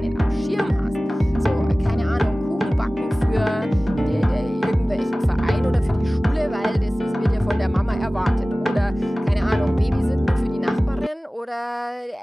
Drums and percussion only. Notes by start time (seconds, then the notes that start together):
0.20 kick, darbuka tek, high conga
0.59 cross-stick, darbuka tek, high conga, low conga
0.70 kick
0.84 high conga
1.10 darbuka ka
1.20 kick
1.35 darbuka ka, high conga
1.45 cross-stick, darbuka dum
1.61 low conga
1.71 kick
1.86 darbuka ka, darbuka dum
1.96 high conga
2.20 kick, cross-stick, darbuka tek, high conga
2.61 cross-stick, darbuka tek, high conga, low conga
2.72 kick
2.87 high conga
3.11 kick, darbuka ka
3.21 kick, darbuka tek
3.36 darbuka tek, darbuka dum
3.47 cross-stick
3.72 kick, high tom
3.87 high tom, darbuka ka, high conga, low conga
3.97 high conga
4.12 mid tom
4.23 kick, high conga, darbuka tek
4.63 cross-stick, darbuka tek, high conga, low conga
4.73 kick
4.89 high conga
5.13 darbuka ka
5.24 kick
5.38 darbuka ka, high conga
5.49 cross-stick, darbuka dum
5.64 low conga
5.74 kick
5.89 darbuka ka, darbuka dum
6.00 high conga
6.24 kick, darbuka tek, high conga
6.64 cross-stick, darbuka tek, high conga, low conga
6.75 kick
7.14 darbuka ka
7.25 kick, darbuka tek
7.40 darbuka dum
7.50 cross-stick
7.76 kick
7.90 darbuka ka, high conga
8.01 high conga
8.26 kick, darbuka tek, high conga
8.66 cross-stick, darbuka tek, high conga, low conga
8.77 kick
8.91 high conga
9.16 darbuka ka
9.27 kick
9.41 darbuka ka, high conga
9.52 cross-stick, darbuka dum
9.67 low conga
9.78 kick
9.92 darbuka ka, darbuka dum
10.04 high conga
10.28 kick, darbuka tek, high conga
10.68 cross-stick, darbuka tek, high conga, low conga
10.78 kick